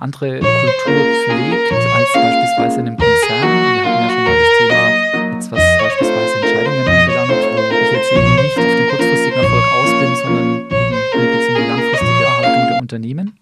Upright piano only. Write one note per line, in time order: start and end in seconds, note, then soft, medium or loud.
0.85 1.08 G#3 medium
0.85 1.08 A#3 soft
0.85 1.08 C#4 medium
0.85 1.08 F4 medium
1.28 1.51 G#3 soft
1.28 1.51 A#3 soft
1.28 1.51 C#4 soft
1.28 1.51 F4 medium
2.14 2.36 G#3 medium
2.14 2.37 A#3 soft
2.14 2.37 C#4 medium
2.14 2.37 F4 medium
2.57 2.79 G#3 soft
2.57 2.79 A#3 soft
2.57 2.79 C#4 soft
2.57 2.79 F4 medium
3.42 3.64 F#3 medium
3.42 3.65 A#3 medium
3.42 3.65 D#4 medium
3.42 3.64 F#4 medium
3.85 4.07 F#3 soft
3.85 4.07 A#3 soft
3.85 4.08 D#4 soft
3.85 4.08 F#4 medium
4.70 4.93 F#3 medium
4.70 4.93 A#3 medium
4.70 4.93 D#4 soft
4.70 4.93 F#4 medium
5.13 5.36 F#3 medium
5.13 5.36 A#3 soft
5.13 5.36 D#4 soft
5.13 5.36 F#4 soft
6.00 6.23 A3 medium
6.00 6.23 C4 soft
6.00 6.23 D#4 soft
6.00 6.23 F4 medium
6.42 6.66 A3 soft
6.42 6.66 C4 soft
6.42 6.66 D#4 soft
6.42 6.66 F4 medium
7.29 7.51 A3 medium
7.29 7.51 C4 medium
7.29 7.51 D#4 medium
7.29 7.51 F4 medium
7.70 7.93 A3 soft
7.70 7.93 C4 soft
7.70 7.93 D#4 soft
7.70 7.94 F4 medium
8.56 8.78 F3 medium
8.56 8.79 A#3 medium
8.56 8.79 C#4 medium
8.56 8.78 F4 medium
8.98 9.21 F3 soft
8.98 9.21 A#3 soft
8.98 9.21 C#4 soft
8.98 9.21 F4 soft
9.83 10.06 F3 medium
9.83 10.07 A#3 medium
9.83 10.07 C#4 soft
9.83 10.07 F4 medium
10.27 10.50 F3 medium
10.27 10.50 A#3 soft
10.27 10.50 C#4 soft
10.27 10.50 F4 medium
11.14 11.37 G#3 medium
11.14 11.37 A#3 soft
11.14 11.37 C#4 soft
11.14 11.37 F4 medium
11.57 11.80 G#3 soft
11.57 11.80 A#3 soft
11.57 11.80 C#4 soft
11.57 11.80 F4 soft
12.44 12.66 G#3 soft
12.44 12.66 A#3 soft
12.44 12.66 C#4 medium
12.44 12.66 F4 medium